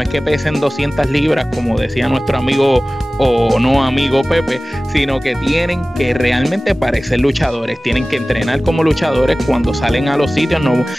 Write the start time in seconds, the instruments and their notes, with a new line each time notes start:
0.04 fingered electric bass F#1, tine electric piano A#3 C#4 F#4 C#5, melodica A#4, kick, closed hi-hat
0.18 closed hi-hat
0.30 fingered electric bass F#1, melodica A#4, closed hi-hat
0.42 closed hi-hat
0.55 melodica G#4, snare
0.67 closed hi-hat
0.79 fingered electric bass G#1, melodica A#4, closed hi-hat
0.91 closed hi-hat
1.03 kick, closed hi-hat
1.16 fingered electric bass A#1, closed hi-hat
1.28 melodica F#4, closed hi-hat
1.40 fingered electric bass A#1, closed hi-hat
1.53 fingered electric bass F#1, snare
1.65 closed hi-hat
1.77 fingered electric bass F#1, tine electric piano A#2 D#4 G#4 B4, kick, closed hi-hat
1.90 closed hi-hat
2.02 melodica G#4, closed hi-hat
2.14 closed hi-hat
2.27 fingered electric bass F#1, closed hi-hat
2.39 closed hi-hat
2.51 melodica G#4, snare
2.64 closed hi-hat
2.76 fingered electric bass F#1, kick, closed hi-hat
2.88 closed hi-hat
3.00 kick, closed hi-hat
3.13 fingered electric bass G#1, closed hi-hat
3.25 kick, closed hi-hat
3.37 fingered electric bass A#1, closed hi-hat
3.50 fingered electric bass A#1, snare
3.62 closed hi-hat
3.73 fingered electric bass F#1, tine electric piano A#3 D#4 F#4 D#5, melodica F#4, kick, closed hi-hat
3.87 closed hi-hat
3.99 melodica A#4, closed hi-hat
4.11 closed hi-hat
4.23 fingered electric bass F#1, melodica A#4, closed hi-hat
4.36 closed hi-hat
4.48 snare
4.60 closed hi-hat
4.72 fingered electric bass F#1, melodica G#4, closed hi-hat
4.85 closed hi-hat
4.97 melodica F#4, kick, closed hi-hat
5.09 fingered electric bass G#1, closed hi-hat
5.22 closed hi-hat
5.34 fingered electric bass A#1, melodica A#4, closed hi-hat
5.47 fingered electric bass A#1, snare
5.59 closed hi-hat
5.71 fingered electric bass F1, melodica F4, closed hi-hat
5.83 closed hi-hat
5.94 fingered electric bass F#1, tine electric piano B3 D#4 F#4 D#5, melodica F#4, closed hi-hat
6.08 closed hi-hat
6.20 fingered electric bass F#1, closed hi-hat
6.33 closed hi-hat
6.45 snare
6.58 closed hi-hat
6.69 fingered electric bass G#1, kick, closed hi-hat
6.82 closed hi-hat
6.94 kick, closed hi-hat
7.06 fingered electric bass A#1, closed hi-hat
7.19 kick, closed hi-hat
7.31 fingered electric bass A#1, closed hi-hat
7.43 melodica B4, kick, crash
7.91 fingered electric bass G#1, tine electric piano G#2 B3 D#4 G#4 D#5, analog synth pad D#3 G#3 B3 G#4, analog polysynth B3 D#4 G#4, melodica C#5, kick, crash
8.05 closed hi-hat
8.17 closed hi-hat
8.29 fingered electric bass B1, closed hi-hat
8.42 snare
8.54 fingered electric bass G#1, closed hi-hat
8.66 fingered electric bass G#2, analog polysynth B3 D#4 G#4, melodica B4, kick, closed hi-hat
8.79 closed hi-hat
8.91 melodica A#4, kick, closed hi-hat
9.03 closed hi-hat
9.15 fingered electric bass G#1, closed hi-hat
9.28 closed hi-hat
9.40 fingered electric bass B1, snare
9.52 closed hi-hat
9.64 fingered electric bass D2, analog polysynth A#3 D#4 G#4, melodica G#4, kick, open hi-hat
9.77 closed hi-hat
9.87 fingered electric bass D#2, tine electric piano D#3 A#3 D#4 F#4 D#5, analog synth pad F#3 A#3 F#4, analog polysynth D#4 F#4 A#4, melodica F#4, kick, closed hi-hat
10.01 closed hi-hat
10.14 closed hi-hat
10.25 fingered electric bass F#2, closed hi-hat
10.38 melodica A#4, snare
10.50 fingered electric bass D#2, closed hi-hat
10.62 fingered electric bass D#3, analog polysynth D#4 F#4 A#4, closed hi-hat
10.75 closed hi-hat
10.87 closed hi-hat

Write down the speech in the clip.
es que pesen 200 libras, como decía nuestro amigo o no amigo Pepe, sino que tienen que realmente parecer luchadores, tienen que entrenar como luchadores cuando salen a los sitios, no